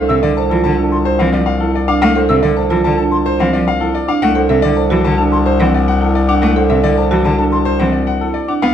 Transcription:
Already playing: bass clarinet C2, grand piano C5
0.09 cello C3, marimba A4, grand piano E5, flute E6
0.23 cello D3, grand piano D5
0.37 marimba C5, grand piano A5
0.50 cello E3, marimba F4, grand piano A4
0.64 cello D3, grand piano A5
0.77 marimba D4, grand piano A4, flute A5
0.92 grand piano A5, flute C6
1.05 grand piano C5, marimba C5
1.19 cello E3, marimba C4, grand piano F5
1.33 cello F3, grand piano D5
1.46 grand piano F5
1.60 marimba E4, grand piano A4
1.75 grand piano D5
1.88 marimba D4, grand piano F5, flute D6
2.02 cello A3, grand piano F5
2.15 marimba A4, grand piano C5
2.29 cello C3, marimba A4, grand piano E5, flute E6
2.43 cello D3, grand piano D5
2.57 marimba C5, grand piano A5
2.70 cello E3, marimba F4, grand piano A4
2.84 cello D3, grand piano A5
2.97 marimba D4, grand piano A4, flute A5
3.11 grand piano A5, flute C6
3.26 grand piano C5, marimba C5
3.39 cello E3, marimba C4, grand piano F5
3.53 cello F3, grand piano D5
3.68 grand piano F5
3.80 marimba E4, grand piano A4
3.95 grand piano D5
4.08 marimba D4, grand piano F5, flute D6
4.22 bass clarinet C2, cello A3, grand piano F#5
4.35 marimba A4, grand piano C5
4.49 cello C3, marimba A4, grand piano E5
4.62 cello D3, grand piano D5
4.76 marimba C5, grand piano A5
4.90 cello E3, marimba F#4, grand piano A4
5.04 cello D3, grand piano A5
5.18 marimba D4, grand piano A4, flute A5
5.32 grand piano A5, flute C6
5.46 marimba C5, grand piano C5
5.60 cello E3, marimba C4, grand piano F#5
5.74 grand piano D5
5.88 grand piano F#5
6.01 marimba E4, grand piano A4
6.15 grand piano D5
6.28 marimba D4, grand piano F#5, flute D6
6.42 cello A3, grand piano F#5
6.56 marimba A4, grand piano C5
6.69 cello C3, marimba A4, grand piano E5
6.83 cello D3, grand piano D5
6.98 marimba C5, grand piano A5
7.11 cello E3, marimba F#4, grand piano A4
7.25 cello D3, grand piano A5
7.39 marimba D4, grand piano A4, flute A5
7.52 grand piano A5, flute C6
7.65 grand piano C5, marimba C5
7.79 cello E3, marimba C4, grand piano F#5
7.92 grand piano D5
8.07 grand piano F#5
8.21 marimba E4, grand piano A4
8.34 grand piano D5
8.48 marimba D4, grand piano F#5, flute D6
8.62 bass clarinet C2, cello B3, grand piano F5

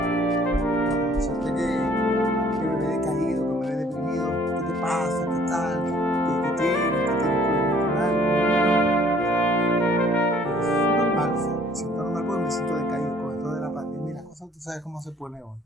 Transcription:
Already playing: bass trombone A#1, euphonium A#3, french horn D4, flugelhorn G4, trumpet D5
0.45 trumpet C5
0.60 euphonium A#3, french horn D4, flugelhorn G4, trumpet A#4
1.26 bass trombone C2, euphonium A3, french horn C4, flugelhorn F4, trumpet A4
1.93 french horn A3
2.60 euphonium G3, french horn E4, flugelhorn E4
3.27 french horn C4
3.93 bass trombone F2, euphonium A3, french horn C4, flugelhorn F4, trumpet F4
4.61 euphonium A3, french horn C4, flugelhorn F4, trumpet C5
5.27 euphonium A3, french horn C4, flugelhorn F4, trumpet A4
5.92 euphonium A3, french horn C4, flugelhorn F4, trumpet A4
6.43 trumpet A#4
6.58 bass trombone C2, euphonium G3, french horn A#3, flugelhorn E4, trumpet C5
6.75 trumpet D5
6.92 trumpet C5
7.08 trumpet A#4
7.23 trumpet A4
7.73 trumpet G4
7.87 bass trombone D2, euphonium F3, french horn A3, flugelhorn D4, trumpet F4
9.16 bass trombone A#1, euphonium F3, french horn A#3, flugelhorn D4, trumpet F4
9.80 euphonium F3, french horn A#3, flugelhorn D4, trumpet A#4
9.98 trumpet C5
10.13 trumpet A#4
10.31 trumpet A4
10.44 bass trombone A#1, euphonium D3, french horn A#3, flugelhorn D4, trumpet G4
11.10 bass trombone C2, euphonium E3, french horn A#3, flugelhorn C4
11.77 bass trombone F2, euphonium F3, french horn A3, flugelhorn C4, trumpet F4

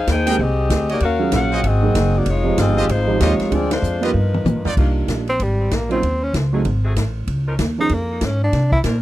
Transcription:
0.07 upright bass D#2, saxophone section D#4 G#4 C5 G5, kick, snare, hi-hat pedal, ride
0.27 grand piano G#3 A#3 C4 D#4 G4, trumpet section G#4 A#4 D#5 G5, ride
0.39 upright bass C2, saxophone section C4 G4 G#4 D#5, kick
0.70 upright bass D2, kick, snare, hi-hat pedal, ride
0.89 saxophone section A#3 D#4 G4 D5, trumpet section F#4 G#4 C#5 D#5, ride
1.00 upright bass D#2, saxophone section C#4 F#4 A#4 F5, kick, ride
1.19 grand piano F#3 A#3 C#4 F4 G#4
1.32 upright bass A#1, saxophone section C#4 A#4 F5 F#5, kick, snare, hi-hat pedal, ride
1.51 trumpet section F#4 G#4 C5 D#5
1.64 upright bass G#1, saxophone section C4 F#4 G#4 D#5, kick, ride
1.82 grand piano F#3 A#3 C4 D#4 G#4
1.95 upright bass F#1, kick, snare, hi-hat pedal, ride
2.17 saxophone section A#3 D#4 F#4 D5
2.26 upright bass F1, saxophone section G#3 D#4 F4 C#5, kick, ride
2.44 grand piano F3 G#3 C4 D#4 G4
2.57 upright bass G1, saxophone section C4 F4 G#4 D#5, kick, snare, hi-hat pedal, ride
2.77 trumpet section F4 G4 C5 D#5
2.89 upright bass G#1, saxophone section G#3 D#4 F4 C5, kick, ride
3.07 grand piano F3 G#3 C4 D#4 G4
3.20 upright bass D#2, saxophone section G#3 D#4 F4 C#5, trumpet section F4 G4 C5 D#5, kick, snare, hi-hat pedal, ride
3.40 muted upright bass stroke, snare, ride
3.50 upright bass D2, grand piano F3 G#3 C4 D4 F4, saxophone section C4 F4 G#4 D5, kick, ride
3.71 saxophone section G#3 D4 F4 C5, snare, ride
3.82 upright bass F2, hi-hat pedal
4.01 grand piano G3 A#3 B3 D#4 F4, trumpet section F4 G4 B4 D#5, saxophone section A#4, ride
4.05 saxophone section F3 D#4 B4
4.14 upright bass G2
4.34 high tom
4.45 upright bass A#2, hi-hat pedal, high tom
4.56 upright bass G2
4.65 upright bass F2, trumpet section D#4 F4 A#4 D5, floor tom
4.77 upright bass C2, saxophone section D#3 A#3 D4 F4, grand piano G3 A#3 D4 D#4 F4, kick, crash
5.08 upright bass A#1, kick, snare, hi-hat pedal, ride
5.27 tenor saxophone C4, ride
5.39 upright bass G#1, tenor saxophone G3, kick, ride
5.71 upright bass A#1, tenor saxophone A#3, kick, snare, hi-hat pedal, ride
5.89 saxophone section D#3 F#3 C#4 F4, grand piano F#3 A#3 C#4 D#4 F4, tenor saxophone C4, ride
6.02 upright bass D#2, kick, ride
6.23 tenor saxophone C#4
6.34 upright bass C#2, kick, snare, hi-hat pedal, ride
6.53 saxophone section F#3 A3 C4 G#4, grand piano F#3 A3 C4 D#4 G#4
6.65 upright bass G#1, kick, ride
6.84 saxophone section F#3 A3 C4 G#4
6.96 upright bass A1, kick, snare, hi-hat pedal, ride
7.27 upright bass C#2, kick, ride
7.47 saxophone section F3 C#4 D#4 A#4
7.59 upright bass D#2, kick, snare, hi-hat pedal, ride
7.78 grand piano F3 A#3 C#4 D#4 G#4, tenor saxophone D#4
7.89 upright bass F2, kick, ride
7.94 tenor saxophone A#3
8.21 upright bass G#2, kick, snare, hi-hat pedal, ride
8.25 tenor saxophone C#4
8.44 tenor saxophone D4
8.53 upright bass C3, kick, snare, ride
8.72 tenor saxophone E4, kick
8.84 upright bass A#2, saxophone section E3 C4 D4 A#4, kick, snare, hi-hat pedal, ride

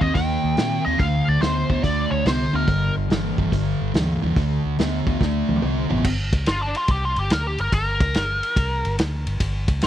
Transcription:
0.01 fingered electric bass D#2, distorted electric guitar D#3 C4, lead electric guitar D#5, kick
0.14 fingered electric bass D#2, distorted electric guitar D#3 A#3, lead electric guitar G5, kick, open hi-hat
0.44 fingered electric bass D#2
0.57 fingered electric bass A#2, distorted electric guitar D#3 C4, snare, open hi-hat
0.85 fingered electric bass D#2, distorted electric guitar D#3 C4, lead electric guitar D#5
0.99 fingered electric bass D2, distorted electric guitar D3 A3, lead electric guitar F5, kick, open hi-hat
1.28 fingered electric bass D2, lead electric guitar D5
1.41 fingered electric bass D2, distorted electric guitar D3 B3, lead electric guitar C5, snare, open hi-hat
1.69 fingered electric bass D2, distorted electric guitar D3 B3, kick
1.83 fingered electric bass D2, distorted electric guitar D3 A3, lead electric guitar D5, kick, open hi-hat
2.11 fingered electric bass D2, lead electric guitar C#5
2.25 fingered electric bass C2, distorted electric guitar D3 B3, lead electric guitar C5, snare, open hi-hat
2.53 fingered electric bass D2, distorted electric guitar D3 B3, lead electric guitar A#4
2.68 fingered electric bass G1, distorted electric guitar G2 D3, kick, open hi-hat
2.96 fingered electric bass G1
3.10 fingered electric bass G1, distorted electric guitar G2 E3, snare, open hi-hat
3.38 fingered electric bass G1, distorted electric guitar G2 E3, kick
3.52 fingered electric bass G1, distorted electric guitar G2 D3, kick, open hi-hat
3.81 fingered electric bass G1
3.94 fingered electric bass D2, distorted electric guitar G2 E3, snare, open hi-hat
4.23 fingered electric bass D#2, distorted electric guitar G2 E3
4.36 fingered electric bass D2, distorted electric guitar D3 A3, kick, open hi-hat
4.65 fingered electric bass D2
4.79 fingered electric bass D2, distorted electric guitar D3 B3, snare, open hi-hat
5.07 fingered electric bass D2, distorted electric guitar D3 B3, kick
5.21 fingered electric bass D2, distorted electric guitar D3 A3, kick, snare
5.49 fingered electric bass D2, high tom
5.56 high tom
5.62 fingered electric bass C2, distorted electric guitar D3 B3, mid tom
5.90 fingered electric bass A1, distorted electric guitar D3 B3, floor tom
5.98 floor tom
6.04 fingered electric bass G1, kick, crash
6.33 fingered electric bass C#2, kick, ride
6.46 fingered electric bass G1, lead electric guitar F4, snare, ride
6.62 lead electric guitar D4
6.75 lead electric guitar F4, ride
6.88 fingered electric bass C2, lead electric guitar G4, kick, ride
7.05 lead electric guitar F4
7.16 fingered electric bass G1, lead electric guitar G4, ride
7.30 fingered electric bass D2, lead electric guitar A#4, snare, ride
7.47 lead electric guitar G4
7.58 fingered electric bass G1, lead electric guitar A#4, ride
7.72 fingered electric bass G1, lead electric guitar A#4, kick, ride
8.00 fingered electric bass C#2, kick, ride
8.14 fingered electric bass G1, snare, ride
8.43 ride
8.56 fingered electric bass C2, kick, ride
8.85 fingered electric bass G1, ride
8.99 fingered electric bass D2, snare, ride
9.26 fingered electric bass G1, ride
9.40 fingered electric bass G1, kick, ride
9.68 fingered electric bass C#2, kick, ride
9.82 fingered electric bass G1, lead electric guitar F4, snare, ride

